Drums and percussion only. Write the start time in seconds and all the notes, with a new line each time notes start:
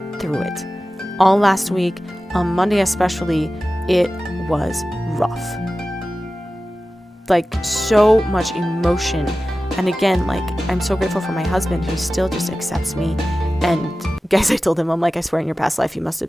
7.53 kick, closed hi-hat
7.97 snare, closed hi-hat
8.40 snare, closed hi-hat
8.84 kick, closed hi-hat
9.27 snare, closed hi-hat
9.71 snare, closed hi-hat
10.15 kick, closed hi-hat
10.58 snare, closed hi-hat
11.02 snare, closed hi-hat
11.45 kick, closed hi-hat
11.89 snare, closed hi-hat
12.32 snare, closed hi-hat
12.75 kick, closed hi-hat
13.19 snare, closed hi-hat
13.61 snare, closed hi-hat
14.05 kick, closed hi-hat